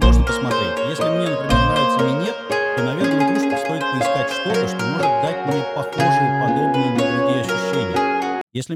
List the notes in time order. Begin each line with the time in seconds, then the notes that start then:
0.01 A#1 A#3 C5
0.27 A#4
0.50 G#4 A#4 C5 C#5
0.77 C#5
0.98 G#4 A#4 C#5 D#5
1.26 C#5
1.49 A#1 A#3 C5
1.76 C5
1.98 G#4 A#4 C#5
2.26 A#4
2.49 G#4 A#4 C#5
2.78 A#4
3.01 C#4 G#4
3.11 G#4
3.20 G#4
3.28 G#4
3.35 G#4
3.43 G#4
3.50 G#4 C#5 F5
3.57 G#4
3.65 G#4
3.81 C5
4.00 G#4 C#5 F5
4.05 C#5
4.31 C5
4.50 F#3
4.54 A#4
4.79 A#4
4.99 F#4 G#4 A#4 C#5
5.27 F#4
5.47 F#4 A#4 C#5
5.51 A#4
5.93 A#4
5.98 C#3 G#4
6.48 B3 C#4 F4
6.74 B4
6.95 B3 C#4 F4 C#5
7.44 F#3
7.49 A#4
7.73 A#4
7.93 C#4 F#4 G#4
8.22 F#4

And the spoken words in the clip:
можно посмотреть. Если мне, например, нравится минет, то, наверное, в игрушках стоит поискать что-то, что может дать мне похожие, подобные, но другие ощущения. Если